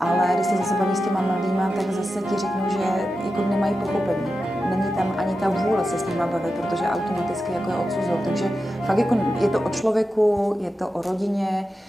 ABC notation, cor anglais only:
X:1
M:6/8
L:1/16
Q:3/8=110
K:Fdor
V:1 name="Cor anglais"
A2 F4 A2 G4 | F8 z4 | F4 A2 F2 E2 F2 | F2 E2 F2 D2 D2 C2 |
F2 A2 A2 F2 E2 F3/2 E/2 | F2 G4 C4 D2 | F2 A2 A2 F2 E2 F2 | F2 E4 D4 z2 |
F2 z2 A2 F2 E2 D2 |]